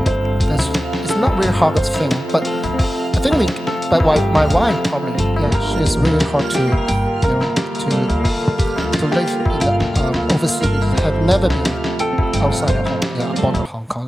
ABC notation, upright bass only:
X:1
M:4/4
L:1/16
Q:"Swing 16ths" 1/4=88
K:Fmix
V:1 name="Upright bass" clef=bass
G,,,3 D,, z4 G,,, z G,,, z4 D,, | z3 D,, z4 G,,, D,,2 z3 G,,,2 | G,,,3 D,, z4 G,,, z G,,, z4 D,, | z3 D,, z4 G,,, D,,2 D,, z2 G,,,2 |
G,,,3 D,, z4 G,,, z G,,, z4 D,, |]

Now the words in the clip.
that's it's not really hard thing, but I think we, but my, my wife probably, yeah, she is really hard to, you know, to, to live in the um, overseas because have never been outside of Hong, yeah, border Hong Kong.